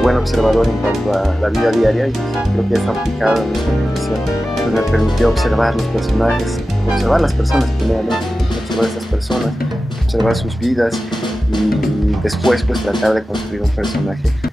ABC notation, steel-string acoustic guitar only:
X:1
M:4/4
L:1/8
Q:"Swing" 1/4=198
K:Fmix
V:1 name="Steel-string acoustic guitar"
[F,_A,EG] z [F,A,EG] z [B,,A,_CD] z [B,,A,CD] z | [E,G,DF] z [E,G,DF] z [E,G,DF] z [E,G,DF] z | [G,=B,F_A] z [G,B,FA] z [G,B,FA] z [G,B,FA] z | [C,E,B,D] z [C,E,B,D] z [C,E,B,D] z [C,E,B,D] z |
[F,,E,A,^C] z [F,,E,A,C] z [F,,E,A,C] z [F,,E,A,C] z | [B,,F,A,D] z [B,,F,A,D] z [G,=B,F_A] z [G,B,FA] z | [C,B,EG] z [C,B,EG] z [F,A,E_G] z [F,A,EG] z | z8 |
z8 | z8 | z8 | z8 |]